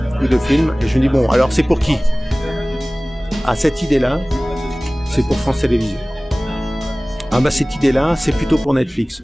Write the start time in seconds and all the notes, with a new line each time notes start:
Already playing: B1 B2 A3 B3 D#4 F#4 A4
0.31 B1 B3 D#4 F#4 G#4, kick, closed hi-hat
0.57 closed hi-hat
0.81 kick, closed hi-hat
1.32 snare, closed hi-hat
1.81 D#1 D#5, kick, closed hi-hat
2.31 E1 E3 G#3 B3 E4 G#4 E5, kick, closed hi-hat
2.81 closed hi-hat
3.31 E5, snare, closed hi-hat
3.81 E1, closed hi-hat
4.31 B3 D#4 E4 G#4 F#5, kick, closed hi-hat
4.56 closed hi-hat
4.81 B1 G#5, closed hi-hat
5.06 closed hi-hat
5.31 D#5, snare, closed hi-hat
5.81 D#1, closed hi-hat
6.31 E1 C#3 E3 A3 C#4 E4 G#4 E5, kick, closed hi-hat
6.38 A4
6.81 closed hi-hat
6.96 D#5
7.31 F#5, snare, closed hi-hat
7.81 E1, closed hi-hat
8.31 E1 A3 C#4 E4 B4 E5, kick, closed hi-hat
8.57 closed hi-hat